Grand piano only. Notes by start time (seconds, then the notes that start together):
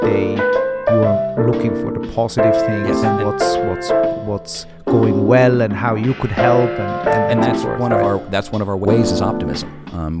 0.02 A#3 D4 F4 A4 A#4
0.39 B4
0.56 C5
0.87 D5
1.05 E5
1.37 A#3 D4 E4 A4
2.38 E4 A4 C5 E5
2.86 A3 C4 E4 G4
3.05 G4 G5
3.40 F4 A4 C5 F5
3.89 E4 A4 C5 E5
4.87 G3 C4 C#4 F4
6.39 F4 C5 D5 F5
7.06 A4 D5 F5 A5
7.37 F3 A3 C4 E4 G5
7.42 G4
7.91 F4 C5 D5 F5
8.87 F3 A3 B3 D4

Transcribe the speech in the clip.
day you are looking for the positive things yes, and, and, what's what's what's going well and how you could help and and, and, and that's so forth, one right? of our that's one of our ways is optimism. Um,